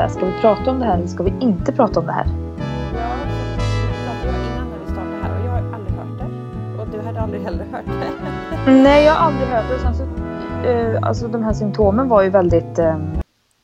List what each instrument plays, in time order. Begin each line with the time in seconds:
Already playing: upright bass A1, saxophone section D3 G#3 B3 E4, steel-string acoustic guitar E3 B3 D4 G#4, trumpet D4
0.14 grand piano F#3 B3 D4 E4 G#4, trumpet G#4, muted upright bass stroke
0.26 upright bass B1, steel-string acoustic guitar E3 B3 D4 G#4
0.59 upright bass E2, steel-string acoustic guitar E3 B3 D4 G#4
0.81 grand piano F#3 A3 C#4 E4 G#4
0.92 upright bass F#2, saxophone section C#3 F#3 A3, steel-string acoustic guitar F#3 C#4 E4 A4
1.25 upright bass A2, steel-string acoustic guitar F#3 C#4 E4 A4, grand piano F#3 A3 C#4 E4 G#4
1.58 steel-string acoustic guitar B2 A3 D#4 G#4, upright bass B2, saxophone section G#3 A3 D#4
1.79 grand piano F#3 A3 C#4 D#4 G#4
1.92 steel-string acoustic guitar B2 A3 D#4 G#4, upright bass C#3
2.25 upright bass E2, steel-string acoustic guitar E3 B3 D4 G#4, saxophone section G#3 B3 D4 E4
2.57 upright bass C#2, trombone section B2 G#3 D4, steel-string acoustic guitar E3 B3 D4 G#4, trumpet section E4 B4 D5 G#5
2.91 upright bass B1, steel-string acoustic guitar E3 B3 D4, trombone section B3 D4 F#4, trumpet section E4 B4 D5 F#5
2.95 steel-string acoustic guitar G#4
3.23 upright bass A1, trombone section B2 D3 G#3, steel-string acoustic guitar E3 B3 D4, trumpet section E4 B4 D5 G#5
3.27 steel-string acoustic guitar G#4
3.56 upright bass G#1, trombone section D3 G#3 B3, steel-string acoustic guitar E3 B3 D4, trumpet section G#4 D5 E5 B5
3.60 steel-string acoustic guitar G#4
3.89 upright bass A1, trombone section B2 D3 G#3, steel-string acoustic guitar E3 B3 D4 G#4, trumpet section E4 B4 D5 G#5
4.22 upright bass B1, steel-string acoustic guitar E3 B3 D4 G#4, trombone section B3 D4 F#4, trumpet section E4 B4 D5 F#5
4.55 upright bass D2, steel-string acoustic guitar E3 B3 D4 G#4
4.75 trombone section G#3 B3 E4, trumpet section D4 G#4 B4 E5
4.88 upright bass E2, steel-string acoustic guitar E3 B3 D4
4.92 steel-string acoustic guitar G#4
5.23 upright bass F#2, steel-string acoustic guitar E3 B3 D4 G#4
5.55 upright bass G#2, steel-string acoustic guitar E3 B3 D4 G#4
5.88 upright bass A2, steel-string acoustic guitar E3 B3 D4 G#4
6.20 steel-string acoustic guitar B2 A3 D4 F#4, upright bass B2, saxophone section A3 F#4
6.53 upright bass A2, steel-string acoustic guitar B2 A3 D4 F#4
6.86 upright bass G#2, steel-string acoustic guitar E3 B3 D4 G#4, saxophone section G#3 E4
7.19 upright bass F#2, steel-string acoustic guitar E3 B3 D4 G#4
7.51 upright bass E2, steel-string acoustic guitar A2 G3 C#4, saxophone section G3 A3 C#4
7.56 steel-string acoustic guitar E4
7.87 upright bass B1, steel-string acoustic guitar A2 G3 C#4 E4, trombone section C#4 E4 G4, trumpet section E4 A4 C#5 G5
8.07 muted upright bass stroke
8.15 trumpet section F5
8.19 upright bass C#2, steel-string acoustic guitar A2 G3 C#4 E4, trombone section G3 C#4 F#4, trumpet section E4 A4 C#5 F#5
8.40 muted upright bass stroke
8.51 upright bass A1, steel-string acoustic guitar A2 G3 C#4 E4, trombone section C#4 E4 G4, trumpet section E4 A4 C#5 G5
8.72 muted upright bass stroke
8.86 upright bass A#1, steel-string acoustic guitar A#2 G3 C#4 E4, trombone section E3 G3 A#3, saxophone section A#3, trumpet section G4 C#5 E5 A#5
9.15 upright bass C2, steel-string acoustic guitar A#2 G3, trombone section C#4 E4 G4, trumpet section F#5
9.19 steel-string acoustic guitar C#4 E4, trumpet section E4 A#4 C#5 G5
9.51 upright bass C#2, steel-string acoustic guitar A#2 G3 C#4, trombone section G3 C#4 F#4, trumpet section E4 A#4 C#5 F#5
9.55 steel-string acoustic guitar E4
9.83 upright bass D#2, steel-string acoustic guitar A#2 G3 C#4 E4
10.07 trombone section G#3 B3 E4, trumpet section D4 G#4 B4 E5
10.16 upright bass E2, saxophone section D3 G#3 B3, steel-string acoustic guitar E3 B3 D4 G#4
10.39 muted upright bass stroke
10.49 upright bass F#2, steel-string acoustic guitar E3 B3 D4 G#4
10.82 upright bass G#2, steel-string acoustic guitar E3 B3 D4 G#4
11.16 upright bass B2, steel-string acoustic guitar E3 B3 D4 G#4
11.48 steel-string acoustic guitar C#3 B3 F4 A4, saxophone section C#3 F4, upright bass C#3
11.81 upright bass F2, steel-string acoustic guitar C#3 B3 F4 A4
12.15 upright bass G2, steel-string acoustic guitar C#3 B3 F4 A4
12.47 upright bass A2, steel-string acoustic guitar C#3 B3 F4 A4
12.81 steel-string acoustic guitar F#2 E3 A3 C#4, upright bass F#2, saxophone section E3 C#4 F#4
13.14 upright bass D2, steel-string acoustic guitar F#2 E3 A3 C#4, trombone section E3 A3 C#4, trumpet section C#5
13.18 trumpet section A3 F#4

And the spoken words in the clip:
här, ska vi prata om det här eller ska vi inte prata om det här? Ja, för vi pratade ju innan när vi startade här och jag har aldrig hört det. Och du hade aldrig heller hört det. Nej, jag har aldrig hört det och sen så, eh, alltså de här symptomen var ju väldigt,